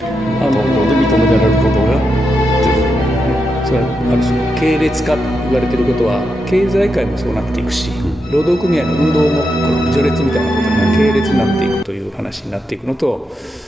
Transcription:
0.07 C2 C3 E3 A3 E4 C5
0.54 D5
1.00 E5
2.02 E3 A#3 A4 C5
2.99 G4 D5
3.50 E5
4.01 B1 B2 D#3 B3 G4 D#5
5.05 D#3 B3 F#4
8.23 E2 E3 B3 G4 E5 E6
10.29 A3 A5 A6
11.26 G3 B3 G4 G5 G6

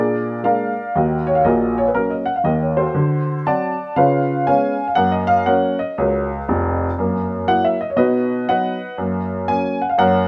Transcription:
Already playing: A#2 D4 G#4 A#4 D5
0.43 G#3 A#3 D4 A#4 D5 F5
0.95 D#2 D#3 F#4 A#4 D#5
1.27 C#5
1.35 F5
1.44 A#1 A#2 F#4 A#4 D#5
1.78 C#5
1.87 B4
1.95 F#3 A#3 C#4 A#4
2.10 D#5
2.26 F#5
2.36 F5
2.44 D#2 D#3 D#5
2.61 C#5
2.77 F#4 A4 C5
2.95 D3 F#4
3.47 F#3 C4 D5 F#5 A5
3.96 C#3 F4 B4 C#5 F5
4.46 G#3 B3 C#4 C#5 F5 G#5
4.88 F5
4.95 F#2 A#3 F#5
5.12 D#5
5.27 F5
5.46 F#3 A#3 C#4 A#4 C#5 F#5
5.79 D#5
5.98 C#2 F#4 A#4 C#5
6.48 F1 F2
6.98 F#2 A#3
7.47 F#3 A#3 E4 F#5
7.65 E5
7.81 D#5
7.90 C#5
7.96 B2 D#4 F#4 B4 D#5
8.48 F#3 B3 D#4 B4 D#5 F#5
8.98 F#2 A#3
9.48 F#3 A#3 C#4 G#5
9.82 F#5
9.89 F5
9.98 F#2 A#3 A#4 C#5 F#5

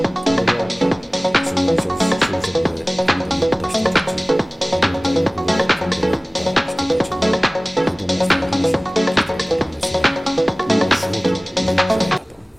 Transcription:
0.04 F#3, kick, closed hi-hat, tambourine
0.16 F#4, closed hi-hat, tambourine
0.26 F#1 F#3 A3 C#4 A4, open hi-hat, ride, tambourine
0.38 F#1 F#3, cross-stick, closed hi-hat, tambourine
0.48 kick, clap, closed hi-hat, tambourine
0.59 F#3, closed hi-hat
0.70 F#1, open hi-hat, ride, tambourine
0.81 F#1 E3 F#3 C#4 A4, closed hi-hat, tambourine
0.91 kick, closed hi-hat, tambourine
1.03 closed hi-hat, tambourine
1.13 F#1 F#3, open hi-hat, ride, tambourine
1.25 F#1 F#3, closed hi-hat, tambourine
1.35 C#4, kick, clap, closed hi-hat, tambourine
1.46 F#3, closed hi-hat
1.57 F#1 C#4, open hi-hat, ride, tambourine
1.68 F#1 E3, closed hi-hat, tambourine
1.78 F#3, kick, closed hi-hat, tambourine
1.90 F#4, closed hi-hat
2.00 F#1 F#3 A3 C#4 A4, open hi-hat, ride, tambourine
2.12 F#1 F#3, cross-stick, closed hi-hat, tambourine
2.22 kick, clap, closed hi-hat, tambourine
2.33 F#3, closed hi-hat
2.44 F#1, cross-stick, open hi-hat, ride, tambourine
2.55 F#1 E3, closed hi-hat, tambourine
2.65 kick, closed hi-hat, tambourine
2.77 closed hi-hat
2.87 F#1 F#3, open hi-hat, ride, tambourine
2.98 F#1 F#3, closed hi-hat, tambourine
3.09 C#4, kick, clap, closed hi-hat, tambourine
3.20 F#3, closed hi-hat
3.31 F#1 C#4, open hi-hat, ride, tambourine
3.42 F#1 E3, closed hi-hat, tambourine
3.52 F#3, kick, closed hi-hat, tambourine
3.64 F#4, closed hi-hat, tambourine
3.74 F#1 A3, open hi-hat, ride, tambourine
3.85 F#1 F#3, cross-stick, closed hi-hat, tambourine
3.96 kick, clap, closed hi-hat, tambourine
4.07 F#3, closed hi-hat
4.18 F#1, open hi-hat, ride, tambourine
4.29 F#1 E3 F#3 C#4 A4, closed hi-hat, tambourine
4.39 kick, closed hi-hat, tambourine
4.51 closed hi-hat, tambourine
4.61 F#1 F#3, open hi-hat, ride, tambourine
4.73 F#1 F#3, closed hi-hat, tambourine
4.83 C#4, kick, clap, closed hi-hat, tambourine
4.94 F#3, closed hi-hat
5.05 F#1 C#4, open hi-hat, ride, tambourine
5.16 F#1 E3, closed hi-hat, tambourine
5.26 F#3, kick, closed hi-hat, tambourine
5.38 F#4, closed hi-hat
5.48 F#1 F#3 A3 C#4 A4, open hi-hat, ride, tambourine
5.59 F#1 F#3, cross-stick, closed hi-hat, tambourine
5.70 kick, clap, closed hi-hat, tambourine
5.81 F#3, closed hi-hat
5.92 F#1, cross-stick, open hi-hat, ride, tambourine
6.03 F#1 E3 F#3 C#4 A4, closed hi-hat, tambourine
6.13 kick, closed hi-hat, tambourine
6.25 closed hi-hat
6.35 F#1 F#3, open hi-hat, ride, tambourine
6.46 F#1 F#3, closed hi-hat, tambourine
6.57 C#4, kick, clap, closed hi-hat, tambourine
6.68 F#3, closed hi-hat
6.79 F#1 C#4, open hi-hat, ride, tambourine
6.90 F#1 E3, closed hi-hat, tambourine
7.00 F#3, kick, closed hi-hat, tambourine
7.12 F#4, closed hi-hat, tambourine
7.22 F#1 F#3 A3 C#4 A4, open hi-hat, ride, tambourine
7.33 F#1 F#3, cross-stick, closed hi-hat, tambourine
7.44 kick, clap, closed hi-hat, tambourine
7.55 F#3, closed hi-hat
7.66 F#1, open hi-hat, ride, tambourine
7.77 F#1 E3 F#3 C#4 A4, closed hi-hat, tambourine
7.87 kick, closed hi-hat, tambourine
7.99 closed hi-hat, tambourine
8.09 F#1 F#3, open hi-hat, ride, tambourine
8.20 F#1 F#3, closed hi-hat, tambourine
8.31 C#4, kick, clap, closed hi-hat, tambourine
8.42 F#3, closed hi-hat
8.53 F#1 C#4, open hi-hat, ride, tambourine
8.64 F#1 E3, closed hi-hat, tambourine
8.74 F#3, kick, closed hi-hat, tambourine
8.85 F#4, closed hi-hat
8.96 F#1 F#3 A3 C#4 A4, open hi-hat, ride, tambourine
9.07 F#1 F#3, cross-stick, closed hi-hat, tambourine
9.18 kick, clap, closed hi-hat, tambourine
9.29 F#3, closed hi-hat
9.39 F#1, cross-stick, open hi-hat, ride, tambourine
9.51 F#1 E3, closed hi-hat, tambourine
9.61 kick, closed hi-hat, tambourine
9.72 closed hi-hat
9.83 F#1 F#3, open hi-hat, ride, tambourine
9.94 F#1 F#3, closed hi-hat, tambourine
10.04 C#4, kick, clap, closed hi-hat, tambourine
10.16 F#3, closed hi-hat
10.26 F#1 C#4, open hi-hat, ride, tambourine
10.38 F#1 E3, closed hi-hat, tambourine
10.48 F#3, kick, closed hi-hat, tambourine
10.59 F#4, cross-stick, closed hi-hat, tambourine
10.70 F#1 F#3 A3 C#4 A4, open hi-hat, ride, tambourine
10.81 F#1 F#3, cross-stick, closed hi-hat, tambourine
10.91 kick, clap, closed hi-hat, tambourine
11.03 F#3, closed hi-hat, tambourine
11.13 F#1, open hi-hat, ride, tambourine
11.24 F#1 E3 F#3 C#4 A4, closed hi-hat, tambourine
11.35 closed hi-hat, tambourine
11.46 closed hi-hat, tambourine
11.57 F#1 F#3, open hi-hat, ride, tambourine
11.68 F#1 F#3, closed hi-hat, tambourine
11.78 F#3, clap, closed hi-hat, tambourine
11.90 A3, closed hi-hat, tambourine
12.00 F#1 F#3, open hi-hat, high tom, ride, tambourine
12.12 F#1 F#4, clap, closed hi-hat, mid tom, tambourine

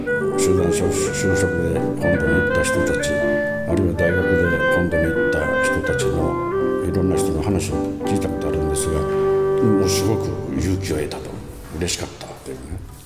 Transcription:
0.06 G1 B3 B4
0.21 G4
0.26 G#3
0.31 G3 B3 D4 G4
0.55 D2 G#3 G#4
0.69 G#4
0.79 B3 D4 G4 G#4
0.95 C4 G4
1.03 G1 B3
1.07 B4
1.29 B3 D4 G4
1.52 C2
1.75 B3 D4 G4
1.99 D2 D4 D#4 D5
2.04 D4
2.12 B3 B4
2.25 A3 B3 D4 F4 B4
2.48 A1 C4 C5
2.64 C5
2.72 A3 C4 D4 F4 C5
2.87 B4
2.96 D2 D4 D5
3.19 A3 D4 F4
3.44 A1
3.68 A3 D4 F4
3.92 G1 D4
3.97 D5
4.05 B3 B4
4.16 B3 D4 G4
4.21 B4
4.42 D2 C4 C5
4.54 C4
4.58 C5
4.66 B3 D4 G4
4.90 G1 D4 D5
5.03 B3 B4
5.14 B3 D4 F4 B4
5.33 D4
5.39 D2 C4 C5
5.52 C5
5.63 B3 D4 G4
5.84 C2 B4 C5
5.88 B3
6.01 G4
6.12 C4 D#4 G4
6.19 F3 F4
6.35 G2
6.46 G#3
6.52 G3 G4
6.60 C4 D#4 F4
6.86 G1 G3 G4
6.96 F3
7.03 G3
7.13 B3 D4 G4
7.41 D2
7.70 B3 D4 G4
8.00 G1 G3 B3 D4 G4
8.05 G4

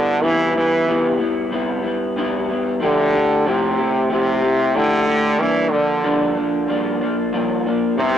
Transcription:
Already playing: D3 G3 B3 E4
0.21 C3 E3 G3 B3 E4
0.55 E3 G3 B3 E4
0.87 C3 G3 B3 E4
1.19 G3 B3 E4
1.51 C3 G3 B3 E4
1.83 G3 B3 E4
2.16 C3 G3 B3 E4
2.48 G3 B3 E4
2.80 D3 F3 A3 E4 G4
3.12 A3 E4 G4
3.45 C3 F3 A3 E4 G4
3.78 A3 E4 G4
4.09 C3 F3 A3 E4 G4
4.42 A3 E4 G4
4.74 D3 F3 A3 E4 G4
5.07 A3 E4 G4
5.38 G2 E3 A#3 D4
5.71 D3 F3 A#3 D4
6.03 G2 F3 A#3 D4
6.35 F3 A#3 D4
6.67 G2 F3 A#3 D4
7.01 F3 A#3 D4
7.32 G2 F3 A#3 D4
7.66 F3 A#3 D4
7.97 C3 G3 B3 E4

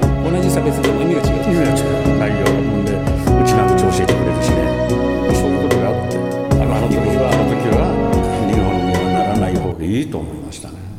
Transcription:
Already playing: C#4
0.01 C#2 C#3 C#4 G#4 E5, kick, closed hi-hat
0.42 C#3 A#3, closed hi-hat
0.83 C#3 G#3, snare, closed hi-hat
1.24 G#1 C#3, kick, closed hi-hat
1.64 C#3 G#3, closed hi-hat
2.05 A#1 C#3, kick, closed hi-hat
2.45 C#3, snare, closed hi-hat
2.86 F#1 C#3, closed hi-hat
3.07 kick, closed hi-hat
3.26 B1 B2 F#4 B4 D#5, kick, closed hi-hat
3.67 F#3, closed hi-hat
4.07 B2 D#4, snare, closed hi-hat
4.48 B1 F#3, kick, closed hi-hat
4.89 B2 C#4, closed hi-hat
5.29 F#1 F#3 B3, kick, closed hi-hat
5.70 B2, snare, closed hi-hat
6.09 F#3 C#4, closed hi-hat
6.31 closed hi-hat
6.50 C#2 C#3 C#4 G#4 E5, kick, closed hi-hat
6.90 G#3, closed hi-hat
7.12 closed hi-hat
7.31 C#3 B3, snare, closed hi-hat
7.71 G#1 G#3 A#3, kick, closed hi-hat
8.12 F#1 F#3 A#4 F#5, kick, closed hi-hat
8.53 F#1 F#3, kick, closed hi-hat
8.94 F#3, snare, closed hi-hat
9.14 high tom
9.34 F#1 F#3, closed hi-hat, mid tom
9.55 closed hi-hat, floor tom

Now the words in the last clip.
同じ差別でも意味が違う。意味が違う。内容がでうちなうち教えてくれるしね、うんうん、そういうことがあってあの時の時は日本にはならない方がいいと思いましたね。